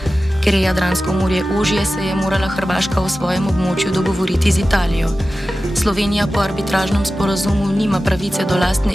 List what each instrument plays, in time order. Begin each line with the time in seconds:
0.06 fm bass D2, kalimba F#3, kick, cabasa
0.22 cabasa
0.50 cabasa
0.63 kalimba D3, native american-style wooden flute D#4, kick, cabasa
0.79 cabasa
0.92 cross-stick
1.06 kalimba F#4, low conga, cabasa
1.20 kalimba F#3, native american-style wooden flute D4, kick, cabasa
1.35 kalimba D4, cabasa
1.49 fm bass A1
1.64 low conga, cabasa
1.77 kalimba D3, kick, cross-stick, cabasa
1.92 kalimba F#3, cabasa
2.06 kalimba A3
2.22 cabasa
2.34 kalimba G3, native american-style wooden flute C4, kick, cabasa
2.50 cabasa
2.63 fm bass C2, kalimba G3
2.79 cabasa
2.91 kalimba D3, kick, cabasa
3.08 cabasa
3.20 kalimba A#3
3.35 kalimba A#3, low conga, cabasa
3.48 kalimba D3, native american-style wooden flute D#4, kick, cabasa
3.65 cabasa
3.77 fm bass G1, kalimba G4
3.93 low conga, cabasa
4.06 kalimba A#3, kick, cross-stick, cabasa
4.22 cabasa
4.34 fm bass D#2, kalimba A#3
4.50 low conga, cabasa
4.61 fm bass F1, kalimba G3, tine electric piano A3 D4 G4, kick, cabasa
4.79 high bongo, cabasa
4.90 low conga
5.07 cabasa
5.20 kalimba D3, kick, cabasa
5.35 high bongo, cabasa
5.49 cross-stick, high conga
5.64 kalimba F4, low conga, cabasa
5.77 kalimba F3, kick, high conga, cabasa
5.92 kalimba D4, cabasa
6.06 fm bass C2, high bongo, low conga
6.21 high conga, low conga, cabasa
6.33 kalimba D3, tine electric piano A3 D4 G4, kick, cross-stick, high conga, cabasa
6.49 kalimba G3, cabasa
6.63 kalimba A3, high bongo
6.79 cabasa
6.89 tine electric piano G3 C4 D4, kalimba G3, kick, cabasa
7.07 high bongo, cabasa
7.20 fm bass G1, kalimba G3, low conga
7.36 cabasa
7.48 kalimba D3, kick, cabasa
7.64 high bongo, cabasa
7.77 kalimba A#3
7.92 kalimba A#3, low conga, cabasa
8.06 kalimba D3, kick, cabasa
8.21 high bongo, high conga, cabasa
8.33 tine electric piano G3 C4 D4, kalimba G3
8.47 tine electric piano G3 C4 F4, low conga, cabasa
8.63 fm bass G1, kalimba D3, kick, cross-stick, cabasa
8.79 cabasa